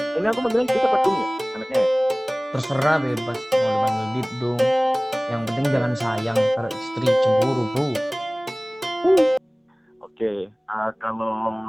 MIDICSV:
0, 0, Header, 1, 2, 480
1, 0, Start_track
1, 0, Key_signature, 0, "minor"
1, 0, Tempo, 353982
1, 1172, Time_signature, 4, 2, 24, 8
1, 12711, End_track
2, 0, Start_track
2, 0, Title_t, "Cuban tres"
2, 0, Program_c, 0, 25
2, 0, Note_on_c, 0, 62, 78
2, 434, Note_off_c, 0, 62, 0
2, 444, Note_on_c, 0, 65, 66
2, 680, Note_off_c, 0, 65, 0
2, 680, Note_on_c, 0, 69, 62
2, 918, Note_off_c, 0, 69, 0
2, 926, Note_on_c, 0, 60, 85
2, 1395, Note_off_c, 0, 60, 0
2, 1412, Note_on_c, 0, 64, 67
2, 1879, Note_off_c, 0, 64, 0
2, 1891, Note_on_c, 0, 69, 65
2, 2359, Note_off_c, 0, 69, 0
2, 2366, Note_on_c, 0, 60, 76
2, 2837, Note_off_c, 0, 60, 0
2, 2847, Note_on_c, 0, 69, 71
2, 3085, Note_off_c, 0, 69, 0
2, 3092, Note_on_c, 0, 62, 68
2, 3561, Note_off_c, 0, 62, 0
2, 3572, Note_on_c, 0, 65, 71
2, 3808, Note_off_c, 0, 65, 0
2, 3818, Note_on_c, 0, 62, 77
2, 4285, Note_off_c, 0, 62, 0
2, 4300, Note_on_c, 0, 65, 73
2, 4533, Note_off_c, 0, 65, 0
2, 4535, Note_on_c, 0, 69, 67
2, 4771, Note_off_c, 0, 69, 0
2, 4772, Note_on_c, 0, 60, 86
2, 5243, Note_off_c, 0, 60, 0
2, 5251, Note_on_c, 0, 64, 72
2, 5723, Note_off_c, 0, 64, 0
2, 5736, Note_on_c, 0, 69, 68
2, 6205, Note_off_c, 0, 69, 0
2, 6221, Note_on_c, 0, 60, 80
2, 6688, Note_off_c, 0, 60, 0
2, 6704, Note_on_c, 0, 69, 73
2, 6937, Note_off_c, 0, 69, 0
2, 6950, Note_on_c, 0, 62, 77
2, 7413, Note_off_c, 0, 62, 0
2, 7420, Note_on_c, 0, 65, 68
2, 7650, Note_off_c, 0, 65, 0
2, 7656, Note_on_c, 0, 62, 80
2, 8125, Note_off_c, 0, 62, 0
2, 8139, Note_on_c, 0, 65, 72
2, 8374, Note_off_c, 0, 65, 0
2, 8377, Note_on_c, 0, 69, 72
2, 8613, Note_off_c, 0, 69, 0
2, 8618, Note_on_c, 0, 60, 83
2, 8853, Note_off_c, 0, 60, 0
2, 9096, Note_on_c, 0, 64, 74
2, 9563, Note_off_c, 0, 64, 0
2, 9577, Note_on_c, 0, 60, 90
2, 10043, Note_off_c, 0, 60, 0
2, 10055, Note_on_c, 0, 64, 80
2, 10522, Note_off_c, 0, 64, 0
2, 10528, Note_on_c, 0, 69, 82
2, 10765, Note_off_c, 0, 69, 0
2, 10780, Note_on_c, 0, 62, 85
2, 11004, Note_off_c, 0, 62, 0
2, 11009, Note_on_c, 0, 65, 75
2, 11477, Note_off_c, 0, 65, 0
2, 11491, Note_on_c, 0, 69, 74
2, 11956, Note_off_c, 0, 69, 0
2, 11963, Note_on_c, 0, 65, 80
2, 12432, Note_off_c, 0, 65, 0
2, 12438, Note_on_c, 0, 60, 92
2, 12711, Note_off_c, 0, 60, 0
2, 12711, End_track
0, 0, End_of_file